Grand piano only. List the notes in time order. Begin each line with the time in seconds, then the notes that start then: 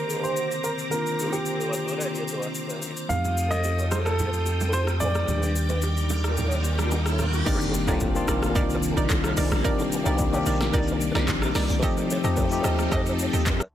Already playing: A#4
0.23 C5
0.64 A#4
0.91 A#4
1.32 G4
3.09 F5
3.51 D#5
3.91 C5
4.05 A4
4.73 C5
5.00 D5